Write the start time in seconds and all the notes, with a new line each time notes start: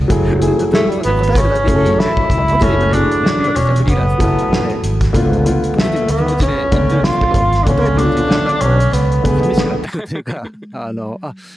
Already playing: F3 B3 D4 A4
0.08 F#1 F#3 A3 E4 G#4, kick, closed hi-hat
0.39 F#3 A3 E4 G#4, closed hi-hat
0.59 muted fingered electric bass stroke, closed hi-hat
0.74 A3, snare
0.92 closed hi-hat
1.03 G#1 B3, closed hi-hat
1.23 closed hi-hat
1.35 C#4, kick, closed hi-hat
1.55 closed hi-hat
1.66 F#1 F#3 A3 E4 G#4, kick, closed hi-hat
1.75 A4
1.86 F#2, closed hi-hat
1.99 E4, snare
2.17 kick
2.30 C#2, kick, closed hi-hat
2.48 closed hi-hat
2.60 F#1 F#3 A3 C#4 E4 A4, kick, closed hi-hat
2.80 closed hi-hat
2.92 F#3 A3 D4 E4 G#4, closed hi-hat
3.11 muted fingered electric bass stroke, closed hi-hat
3.26 snare
3.44 closed hi-hat
3.56 E1 C#4, closed hi-hat
3.76 closed hi-hat
3.83 C#4
3.88 F#1 B3, kick, closed hi-hat
4.18 F#1 F#3 A3 E4 A4, kick, closed hi-hat
4.39 closed hi-hat
4.53 snare
4.70 closed hi-hat
4.83 G#1, closed hi-hat
5.01 kick, snare, closed hi-hat
5.13 C#2 D3 A3 B3 F4, kick, closed hi-hat
5.33 closed hi-hat
5.44 D3 A3 B3 F4, closed hi-hat
5.64 muted fingered electric bass stroke, closed hi-hat
5.79 A3, snare
5.96 closed hi-hat
6.08 D2 B3, closed hi-hat
6.28 closed hi-hat
6.40 C#4, kick, closed hi-hat
6.71 C#2 D3 A3 B3 D5, kick, closed hi-hat
6.90 C#3, closed hi-hat
7.04 F4, snare
7.21 kick
7.34 G#1, kick, closed hi-hat
7.53 snare, closed hi-hat
7.64 C#2 D3 A3 B3 D4, kick, closed hi-hat
7.68 C#4
7.86 closed hi-hat
7.97 D3 A3 B3 D4, closed hi-hat
8.06 F4
8.17 muted fingered electric bass stroke, closed hi-hat
8.31 snare
8.49 closed hi-hat
8.61 B1 C#4, closed hi-hat
8.80 closed hi-hat
8.93 C#2 B3, closed hi-hat
9.12 closed hi-hat
9.23 C#2 D3 A3 B3 G#4, kick, closed hi-hat
9.43 closed hi-hat
9.58 snare